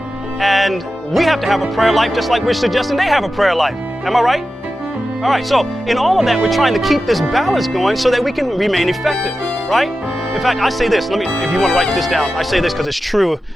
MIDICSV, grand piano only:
0, 0, Header, 1, 2, 480
1, 0, Start_track
1, 0, Key_signature, 0, "major"
1, 0, Tempo, 627615
1, 888, Time_signature, 2, 2, 24, 8
1, 5213, Tempo, 644468
1, 7133, Tempo, 625652
1, 9784, End_track
2, 0, Start_track
2, 0, Title_t, "Grand piano"
2, 0, Program_c, 0, 0
2, 0, Note_on_c, 0, 33, 63
2, 60, Control_c, 0, 64, 127
2, 166, Note_off_c, 0, 33, 0
2, 175, Note_on_c, 0, 60, 49
2, 176, Note_on_c, 0, 64, 43
2, 182, Note_on_c, 0, 69, 52
2, 621, Note_off_c, 0, 60, 0
2, 621, Note_off_c, 0, 64, 0
2, 624, Note_off_c, 0, 69, 0
2, 655, Note_on_c, 0, 60, 52
2, 656, Note_on_c, 0, 64, 56
2, 660, Note_on_c, 0, 69, 51
2, 867, Note_off_c, 0, 60, 0
2, 867, Note_off_c, 0, 64, 0
2, 869, Note_off_c, 0, 69, 0
2, 885, Note_on_c, 0, 33, 81
2, 901, Control_c, 0, 64, 0
2, 1038, Control_c, 0, 64, 127
2, 1115, Note_off_c, 0, 33, 0
2, 1128, Note_on_c, 0, 61, 63
2, 1131, Note_on_c, 0, 67, 61
2, 1133, Note_on_c, 0, 69, 68
2, 1340, Note_off_c, 0, 61, 0
2, 1341, Note_off_c, 0, 67, 0
2, 1342, Note_off_c, 0, 69, 0
2, 1368, Note_on_c, 0, 38, 81
2, 1374, Control_c, 0, 64, 0
2, 1515, Control_c, 0, 64, 127
2, 1597, Note_off_c, 0, 38, 0
2, 1606, Note_on_c, 0, 60, 48
2, 1608, Note_on_c, 0, 65, 54
2, 1617, Note_on_c, 0, 69, 57
2, 1821, Note_off_c, 0, 60, 0
2, 1823, Note_off_c, 0, 65, 0
2, 1827, Note_off_c, 0, 69, 0
2, 1849, Note_on_c, 0, 43, 68
2, 1857, Control_c, 0, 64, 0
2, 1995, Control_c, 0, 64, 127
2, 2082, Note_off_c, 0, 43, 0
2, 2085, Note_on_c, 0, 59, 47
2, 2091, Note_on_c, 0, 67, 50
2, 2544, Note_off_c, 0, 59, 0
2, 2547, Note_off_c, 0, 67, 0
2, 2579, Note_on_c, 0, 59, 38
2, 2581, Note_on_c, 0, 67, 40
2, 2798, Note_off_c, 0, 59, 0
2, 2799, Note_off_c, 0, 67, 0
2, 2825, Note_on_c, 0, 36, 54
2, 2836, Control_c, 0, 64, 0
2, 2976, Control_c, 0, 64, 127
2, 3060, Note_off_c, 0, 36, 0
2, 3077, Note_on_c, 0, 60, 45
2, 3077, Note_on_c, 0, 64, 42
2, 3078, Note_on_c, 0, 67, 47
2, 3523, Note_off_c, 0, 60, 0
2, 3523, Note_off_c, 0, 64, 0
2, 3524, Note_off_c, 0, 67, 0
2, 3547, Note_on_c, 0, 60, 42
2, 3551, Note_on_c, 0, 64, 45
2, 3552, Note_on_c, 0, 67, 46
2, 3763, Note_off_c, 0, 60, 0
2, 3765, Note_off_c, 0, 64, 0
2, 3765, Note_off_c, 0, 67, 0
2, 3784, Note_on_c, 0, 45, 58
2, 3802, Control_c, 0, 64, 0
2, 3924, Control_c, 0, 64, 127
2, 4017, Note_off_c, 0, 45, 0
2, 4023, Note_on_c, 0, 60, 51
2, 4027, Note_on_c, 0, 64, 48
2, 4031, Note_on_c, 0, 69, 56
2, 4467, Note_off_c, 0, 60, 0
2, 4469, Note_off_c, 0, 64, 0
2, 4471, Note_off_c, 0, 69, 0
2, 4491, Note_on_c, 0, 60, 54
2, 4494, Note_on_c, 0, 64, 55
2, 4497, Note_on_c, 0, 69, 61
2, 4709, Note_off_c, 0, 60, 0
2, 4710, Note_off_c, 0, 64, 0
2, 4712, Note_off_c, 0, 69, 0
2, 4732, Note_on_c, 0, 45, 77
2, 4751, Control_c, 0, 64, 0
2, 4855, Control_c, 0, 64, 127
2, 4966, Note_off_c, 0, 45, 0
2, 4967, Note_on_c, 0, 61, 60
2, 4969, Note_on_c, 0, 64, 68
2, 4976, Note_on_c, 0, 67, 67
2, 5186, Note_off_c, 0, 61, 0
2, 5187, Note_off_c, 0, 64, 0
2, 5191, Note_off_c, 0, 67, 0
2, 5211, Note_on_c, 0, 43, 78
2, 5227, Control_c, 0, 64, 0
2, 5329, Control_c, 0, 64, 127
2, 5442, Note_off_c, 0, 43, 0
2, 5451, Note_on_c, 0, 59, 57
2, 5453, Note_on_c, 0, 65, 55
2, 5456, Note_on_c, 0, 67, 58
2, 5669, Note_off_c, 0, 59, 0
2, 5670, Note_off_c, 0, 65, 0
2, 5671, Note_off_c, 0, 67, 0
2, 5694, Note_on_c, 0, 36, 64
2, 5709, Control_c, 0, 64, 0
2, 5850, Control_c, 0, 64, 127
2, 5930, Note_off_c, 0, 36, 0
2, 5941, Note_on_c, 0, 60, 44
2, 5944, Note_on_c, 0, 64, 42
2, 5947, Note_on_c, 0, 67, 46
2, 6394, Note_off_c, 0, 60, 0
2, 6396, Note_off_c, 0, 64, 0
2, 6397, Note_off_c, 0, 67, 0
2, 6420, Note_on_c, 0, 60, 35
2, 6424, Note_on_c, 0, 67, 41
2, 6426, Note_on_c, 0, 64, 36
2, 6637, Note_off_c, 0, 60, 0
2, 6639, Note_off_c, 0, 67, 0
2, 6640, Note_off_c, 0, 64, 0
2, 6660, Note_on_c, 0, 36, 66
2, 6676, Control_c, 0, 64, 0
2, 6780, Note_on_c, 0, 64, 54
2, 6810, Control_c, 0, 64, 127
2, 6894, Note_on_c, 0, 67, 55
2, 6969, Note_off_c, 0, 64, 0
2, 7013, Note_on_c, 0, 60, 58
2, 7085, Note_off_c, 0, 67, 0
2, 7129, Note_on_c, 0, 67, 60
2, 7205, Note_off_c, 0, 60, 0
2, 7262, Note_on_c, 0, 64, 61
2, 7325, Note_off_c, 0, 67, 0
2, 7379, Note_on_c, 0, 60, 53
2, 7451, Note_off_c, 0, 64, 0
2, 7497, Note_on_c, 0, 64, 60
2, 7569, Note_off_c, 0, 60, 0
2, 7586, Note_off_c, 0, 36, 0
2, 7612, Note_on_c, 0, 33, 76
2, 7616, Note_off_c, 0, 64, 0
2, 7630, Control_c, 0, 64, 0
2, 7739, Note_on_c, 0, 64, 57
2, 7759, Control_c, 0, 64, 127
2, 7850, Note_on_c, 0, 69, 70
2, 7928, Note_off_c, 0, 64, 0
2, 7978, Note_on_c, 0, 60, 72
2, 8042, Note_off_c, 0, 69, 0
2, 8094, Note_on_c, 0, 69, 71
2, 8165, Note_off_c, 0, 60, 0
2, 8209, Note_on_c, 0, 64, 71
2, 8282, Note_off_c, 0, 69, 0
2, 8324, Note_on_c, 0, 60, 62
2, 8399, Note_off_c, 0, 64, 0
2, 8446, Note_on_c, 0, 64, 69
2, 8516, Note_off_c, 0, 60, 0
2, 8536, Note_off_c, 0, 33, 0
2, 8560, Note_on_c, 0, 33, 84
2, 8565, Note_off_c, 0, 64, 0
2, 8578, Control_c, 0, 64, 0
2, 8680, Note_on_c, 0, 67, 66
2, 8697, Control_c, 0, 64, 127
2, 8801, Note_on_c, 0, 69, 71
2, 8873, Note_off_c, 0, 67, 0
2, 8921, Note_on_c, 0, 61, 66
2, 8993, Note_off_c, 0, 69, 0
2, 9025, Note_off_c, 0, 33, 0
2, 9037, Note_on_c, 0, 38, 82
2, 9041, Note_off_c, 0, 61, 0
2, 9055, Control_c, 0, 64, 0
2, 9156, Note_on_c, 0, 65, 64
2, 9195, Control_c, 0, 64, 127
2, 9273, Note_on_c, 0, 69, 64
2, 9352, Note_off_c, 0, 65, 0
2, 9400, Note_on_c, 0, 60, 53
2, 9473, Note_off_c, 0, 69, 0
2, 9510, Note_off_c, 0, 38, 0
2, 9519, Note_on_c, 0, 43, 69
2, 9525, Note_off_c, 0, 60, 0
2, 9540, Control_c, 0, 64, 0
2, 9647, Note_on_c, 0, 67, 52
2, 9670, Control_c, 0, 64, 127
2, 9784, Note_off_c, 0, 43, 0
2, 9784, Note_off_c, 0, 67, 0
2, 9784, End_track
0, 0, End_of_file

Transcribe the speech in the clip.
And we have to have a prayer life just like we're suggesting they have a prayer life. Am I right? All right. So in all of that, we're trying to keep this balance going so that we can remain effective, right? In fact, I say this. Let me, if you want to write this down, I say this because it's true,